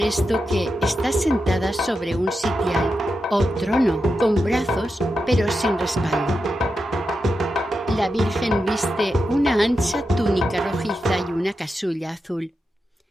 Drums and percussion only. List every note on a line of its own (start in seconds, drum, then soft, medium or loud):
0.01 cowbell medium
0.01 djembe slap medium
0.01 djembe tone loud
0.17 bombo low medium
0.17 djembe tone medium
0.17 djembe bass medium
0.34 bombo rim medium
0.34 cowbell medium
0.34 djembe tone medium
0.50 djembe tone medium
0.50 djembe bass medium
0.50 shekere medium
0.66 bombo rim soft
0.66 cowbell medium
0.66 djembe slap soft
0.66 djembe tone medium
0.66 shekere soft
0.82 bombo rim loud
0.82 bombo low loud
0.82 cowbell medium
0.82 djembe tone medium
0.98 djembe slap medium
0.98 djembe tone loud
1.14 cowbell medium
1.14 djembe tone medium
1.14 djembe bass medium
1.14 shekere soft
1.30 bombo rim medium
1.30 djembe tone medium
1.46 bombo low loud
1.46 cowbell medium
1.46 djembe tone medium
1.46 djembe bass medium
1.46 shekere medium
1.63 cowbell medium
1.63 djembe tone medium
1.63 shekere soft
1.79 bombo rim loud
1.79 djembe tone medium
1.96 cowbell medium
1.96 djembe slap medium
1.96 shekere soft
2.11 bombo low medium
2.11 djembe slap soft
2.11 djembe tone medium
2.11 shekere soft
2.27 bombo rim medium
2.27 cowbell medium
2.44 djembe slap loud
2.44 djembe slap soft
2.44 djembe bass medium
2.44 shekere medium
2.52 djembe tone medium
2.59 cowbell soft
2.59 djembe tone medium
2.67 djembe slap medium
2.75 bombo rim loud
2.75 bombo low loud
2.75 cowbell medium
2.75 djembe slap loud
2.75 djembe slap soft
2.83 djembe tone medium
2.91 djembe slap medium
2.91 djembe tone medium
3.00 djembe slap medium
3.07 bombo rim soft
3.07 cowbell medium
3.07 djembe slap soft
3.07 djembe tone medium
3.24 bombo rim medium
3.24 djembe slap soft
3.40 bombo low loud
3.40 cowbell medium
3.40 djembe tone loud
3.40 djembe bass medium
3.40 low conga medium
3.40 shekere medium
3.56 bombo rim soft
3.56 cowbell medium
3.56 djembe tone medium
3.56 high conga medium
3.56 shekere soft
3.72 bombo rim loud
3.72 djembe tone medium
3.88 cowbell medium
3.88 djembe slap medium
3.88 djembe tone medium
4.04 bombo low loud
4.04 djembe tone medium
4.04 djembe tone loud
4.04 high conga medium
4.20 bombo rim medium
4.20 cowbell medium
4.36 djembe tone medium
4.36 djembe bass medium
4.36 low conga medium
4.36 shekere medium
4.53 bombo rim soft
4.53 cowbell medium
4.53 djembe slap soft
4.53 djembe tone medium
4.53 high conga medium
4.53 shekere soft
4.69 bombo rim loud
4.69 bombo low loud
4.69 cowbell medium
4.69 djembe tone loud
4.85 djembe slap medium
5.00 cowbell medium
5.00 djembe tone medium
5.00 high conga medium
5.00 djembe tone medium
5.00 shekere soft
5.16 bombo rim medium
5.16 djembe tone medium
5.32 bombo low loud
5.32 cowbell medium
5.32 low conga medium
5.32 djembe bass medium
5.32 shekere medium
5.48 bombo rim soft
5.48 cowbell medium
5.48 djembe slap loud
5.48 high conga medium
5.48 djembe tone medium
5.48 shekere soft
5.64 bombo rim loud
5.64 djembe slap medium
5.81 cowbell medium
5.81 djembe slap medium
5.96 bombo low loud
5.96 djembe slap medium
5.96 high conga medium
5.96 djembe tone medium
6.12 bombo rim medium
6.12 cowbell medium
6.12 djembe slap loud
6.28 djembe slap medium
6.28 djembe bass medium
6.28 low conga medium
6.28 shekere medium
6.44 bombo rim soft
6.44 cowbell medium
6.44 djembe slap soft
6.44 djembe slap medium
6.44 djembe tone medium
6.44 high conga medium
6.44 shekere soft
6.60 bombo rim loud
6.60 bombo low loud
6.60 cowbell medium
6.60 djembe slap medium
6.76 djembe slap medium
6.76 djembe slap loud
6.92 cowbell medium
6.92 djembe slap medium
6.92 high conga medium
6.92 djembe tone medium
6.92 shekere soft
7.08 bombo rim medium
7.08 djembe slap medium
7.08 high conga soft
7.24 bombo low loud
7.24 cowbell medium
7.24 djembe slap medium
7.24 low conga medium
7.24 djembe bass medium
7.24 shekere medium
7.40 bombo rim soft
7.40 cowbell medium
7.40 djembe slap loud
7.40 high conga medium
7.40 djembe tone medium
7.40 shekere soft
7.56 bombo rim loud
7.56 djembe slap medium
7.72 cowbell medium
7.72 djembe slap medium
7.88 bombo low loud
7.88 djembe slap medium
7.88 high conga medium
7.88 djembe tone medium
8.04 cowbell medium
8.04 high conga soft
8.19 djembe slap loud
8.19 low conga medium
8.19 djembe bass medium
8.19 shekere medium
8.35 bombo rim soft
8.35 cowbell medium
8.35 djembe slap medium
8.35 djembe slap soft
8.35 high conga medium
8.35 djembe tone medium
8.35 shekere soft
8.51 bombo rim loud
8.51 bombo low loud
8.51 cowbell medium
8.68 djembe slap loud
8.68 djembe slap medium
8.83 cowbell medium
8.83 djembe slap medium
8.83 high conga medium
8.83 djembe tone medium
8.83 shekere soft
8.99 bombo rim medium
8.99 high conga soft
9.14 bombo low loud
9.14 cowbell medium
9.14 djembe tone loud
9.14 djembe bass medium
9.14 low conga medium
9.14 shekere medium
9.30 cowbell medium
9.30 djembe slap soft
9.30 high conga medium
9.30 djembe tone medium
9.30 shekere soft
9.46 bombo rim loud
9.46 djembe tone loud
9.62 cowbell medium
9.62 djembe slap medium
9.62 high conga soft
9.78 bombo rim soft
9.78 bombo low loud
9.78 djembe tone loud
9.78 high conga medium
9.78 djembe tone medium
9.94 bombo rim medium
9.94 cowbell medium
9.94 djembe slap soft
10.09 bombo rim soft
10.09 djembe tone loud
10.09 high conga soft
10.09 djembe bass medium
10.09 low conga medium
10.09 shekere medium
10.25 bombo rim soft
10.25 cowbell medium
10.25 djembe tone medium
10.25 high conga medium
10.25 djembe tone loud
10.25 shekere soft
10.41 bombo rim loud
10.41 bombo low loud
10.41 cowbell medium
10.57 bombo rim soft
10.57 djembe slap loud
10.57 djembe slap medium
10.73 cowbell soft
10.73 djembe tone medium
10.73 high conga medium
10.73 shekere soft
10.89 bombo rim medium
10.89 djembe slap soft
10.89 high conga soft
10.89 shekere soft
11.05 bombo low medium
11.05 cowbell medium
11.05 djembe slap loud
11.05 low conga medium
11.05 djembe bass medium
11.05 shekere medium